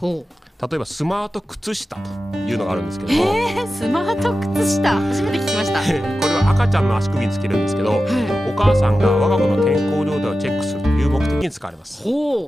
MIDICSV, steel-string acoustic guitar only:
0, 0, Header, 1, 2, 480
1, 0, Start_track
1, 0, Tempo, 740741
1, 1266, Time_signature, 6, 3, 24, 8
1, 7400, End_track
2, 0, Start_track
2, 0, Title_t, "Steel-string acoustic guitar"
2, 0, Program_c, 0, 25
2, 1267, Note_on_c, 0, 43, 40
2, 1512, Note_on_c, 0, 62, 37
2, 1747, Note_on_c, 0, 55, 38
2, 1997, Note_off_c, 0, 62, 0
2, 2000, Note_on_c, 0, 62, 40
2, 2239, Note_on_c, 0, 67, 34
2, 2475, Note_off_c, 0, 62, 0
2, 2478, Note_on_c, 0, 62, 41
2, 2706, Note_off_c, 0, 43, 0
2, 2709, Note_on_c, 0, 43, 46
2, 2949, Note_off_c, 0, 62, 0
2, 2952, Note_on_c, 0, 62, 42
2, 3178, Note_off_c, 0, 55, 0
2, 3186, Note_on_c, 0, 55, 43
2, 3421, Note_off_c, 0, 62, 0
2, 3424, Note_on_c, 0, 60, 40
2, 3547, Note_off_c, 0, 60, 0
2, 3547, Note_on_c, 0, 62, 33
2, 3675, Note_off_c, 0, 67, 0
2, 3677, Note_on_c, 0, 67, 34
2, 3908, Note_off_c, 0, 62, 0
2, 3912, Note_on_c, 0, 60, 41
2, 4030, Note_off_c, 0, 60, 0
2, 4030, Note_on_c, 0, 62, 32
2, 4125, Note_off_c, 0, 67, 0
2, 4143, Note_off_c, 0, 43, 0
2, 4150, Note_off_c, 0, 62, 0
2, 4150, Note_on_c, 0, 43, 45
2, 4395, Note_off_c, 0, 55, 0
2, 4403, Note_on_c, 0, 55, 41
2, 4641, Note_on_c, 0, 62, 42
2, 4880, Note_off_c, 0, 62, 0
2, 4883, Note_on_c, 0, 62, 47
2, 5120, Note_off_c, 0, 62, 0
2, 5122, Note_on_c, 0, 62, 39
2, 5368, Note_on_c, 0, 67, 46
2, 5569, Note_off_c, 0, 67, 0
2, 5590, Note_off_c, 0, 43, 0
2, 5601, Note_on_c, 0, 43, 55
2, 5825, Note_off_c, 0, 55, 0
2, 5833, Note_on_c, 0, 55, 50
2, 6074, Note_off_c, 0, 62, 0
2, 6077, Note_on_c, 0, 62, 44
2, 6313, Note_off_c, 0, 62, 0
2, 6316, Note_on_c, 0, 62, 48
2, 6554, Note_off_c, 0, 62, 0
2, 6557, Note_on_c, 0, 62, 45
2, 6785, Note_off_c, 0, 62, 0
2, 6788, Note_on_c, 0, 62, 48
2, 7025, Note_off_c, 0, 55, 0
2, 7026, Note_on_c, 0, 50, 55
2, 7028, Note_off_c, 0, 43, 0
2, 7260, Note_on_c, 0, 57, 47
2, 7400, Note_off_c, 0, 50, 0
2, 7400, Note_off_c, 0, 57, 0
2, 7400, Note_off_c, 0, 62, 0
2, 7400, End_track
0, 0, End_of_file